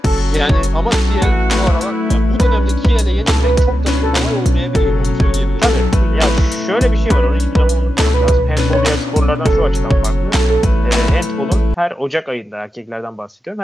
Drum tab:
CC |x---------------|----------------|----------------|----------------|
HH |x-x-x-x-x-x-x-x-|x-x-x-x-x-x-x-x-|x-x-x-x-x-x-x-x-|x-x-x-x-x-x-x-x-|
CP |------x---x-----|------x-----x---|------x---x-----|------x-----x---|
SD |------o---o-----|------o---o-o---|------o---o-----|------o---oro---|
BD |o--o----o--o----|o--o----o-------|o--o----o--o----|o--o----o-------|

CC |----------------|
HH |x-x-x-x-x-x-x-x-|
CP |------x---x-----|
SD |------o---o-----|
BD |o--o----o--o----|